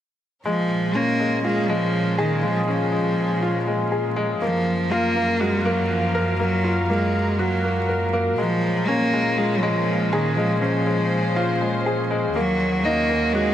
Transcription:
0.45 A#2 F3 G#3 C#4 A#4
0.95 A#3 C#4
1.20 G#3
1.44 G#3 F4
1.69 F3 G#3
2.18 D#3 G#4
2.43 F3 G#3
2.68 F3 C#4
2.92 G#3
3.42 F4
3.67 G#3
3.92 G#4
4.16 G#3
4.41 F#2 F3 A#3 F5
4.91 A#3 F4
5.16 A#3
5.41 G#3 F#4
5.65 F#3 A#3
5.90 F3
6.15 A#4
6.40 F#3 A#3
6.64 F4
6.89 G#3 A#3
7.39 F#3 F#4
7.64 A#3
7.89 A#4
8.13 A#3
8.37 A#2 F3 G#3 C#4
8.87 A#3 C#4
9.13 G#3
9.37 G#3 F4
9.61 F3 G#3
10.12 D#3 G#4
10.36 F3 G#3 C5
10.61 F3 C#4
10.87 G#3
11.36 F4
11.61 G#3
11.86 G#4
12.11 G#3
12.35 D#2 D#3 F#3 A#3 C#4 F#4
12.84 A#3 D#4
13.10 A#3
13.33 G#3 F#4

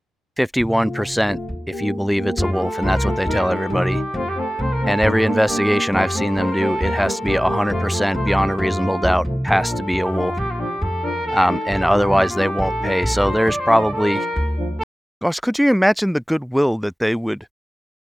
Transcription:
0.59 F1
0.81 A3 F4
1.26 A3 F4
1.49 D#2
1.71 A#3 G4
2.15 A#3 G4
2.37 F2 A3 F4
2.52 G4
2.59 A3 F4 A4
2.81 C2 A3 F4 C5
2.96 A#4
3.04 A3 F4 A4
3.25 D#2 G3 D#4 A#4
3.41 G4
3.48 G3 D#4 A4
3.69 C2 G3 D#4 G4
3.92 G3 D#4
4.14 F2 A3 C4 F4
4.28 G4
4.36 A3 C4 A4
4.59 C2 A3 C4 C5
4.73 A#4
4.81 A3 C4 A4
5.02 G2 A#3 D4 A#4
5.12 A4
5.17 G4
5.26 A#3 D4 A4
5.47 G2 A#3 D4 G4
5.71 A#3 D4
5.92 F2 A3 C4 F4
6.05 G4
6.14 A3 C4 A4
6.36 F2 A3 C4 C5
6.42 A#4 C5
6.50 A#4
6.59 A3 C4 A4
6.81 D#2 G3 A#3 A#4
6.96 F4 G4
7.02 G3 A#3 G4
7.06 A4
7.25 A#1 G3 A#3 G4
7.47 G3 A#3
7.69 F2 F3 A3 F4
7.84 G4
7.91 F3 A3 A4
8.13 C2 F3 A3 C5
8.27 A#4
8.36 F3 A3 G4
8.58 F2 F3 A3 F4
8.80 F3 A3
9.03 D2 F3 A3
9.25 C2 F3 A3
9.48 A#1 A4
9.60 A#4
9.70 F3 D4 A4
9.93 F2 A4
10.04 G4 A4
10.12 F3 D4 G4
10.17 F4
10.37 A#1 G4
10.51 F4
10.59 F3 D4 G4
10.82 F2 A4
11.04 F3 D4 A#4
11.25 D#2 A4
11.37 A#4
11.46 G3 D#4 A4
11.70 A#1 A4
11.83 G4
11.92 G3 D#4 F4
11.99 G4
12.07 F4
12.14 D#2 G4
12.30 F4
12.36 G3 D#4 G4
12.59 A#1 A4
12.81 G3 D#4 A#4
13.03 A#1 A4
13.15 A#4
13.24 F3 D4 C5
13.47 F2 D5
13.60 C5
13.68 F3 D4 D5
13.75 D#5
13.83 D5
13.91 A#1 A#4
14.14 F3 D4
14.36 D2
14.58 F3 D4
14.79 D#2 A4

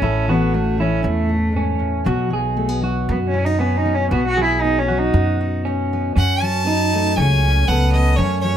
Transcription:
Already playing: E3 C#4
0.02 A1 A2 E4 A4
0.28 E3 B3 F#4
0.54 A3 C#4
0.78 E3 C#4 E4
1.03 E2 C#4
1.07 A3
1.29 A4
1.52 G#2
1.56 C#4
1.79 A2
2.05 B1 B2 F#3 B3 D#4 F#4
2.30 F#3 G#4
2.57 A3
2.69 B3
2.81 F#3 F#4
3.09 F#2 B3
3.28 C#4
3.34 E4
3.44 D#4 F#4
3.59 B3 C#4 D#4
3.77 D#4
3.86 B3
3.94 C#4
4.11 B1 B2 B3 F#4
4.28 F#4
4.37 F#3 G#4
4.45 E4
4.61 B3 D#4
4.79 C#4
4.88 F#3 F#4
4.98 D#4
5.14 F#2 B3
5.41 F#4
5.65 C#4 D#4
5.93 B3
6.16 F#2 C#4 F#5
6.42 F#3 A5
6.67 C#4 D#4
6.94 A3
7.16 C#2 C#3 C#4 G#5
7.44 C#4
7.68 C#2 B3 A4 F#5
7.92 C#4 D#5
8.16 F#2 C#4 C#5
8.41 F#3 C#5

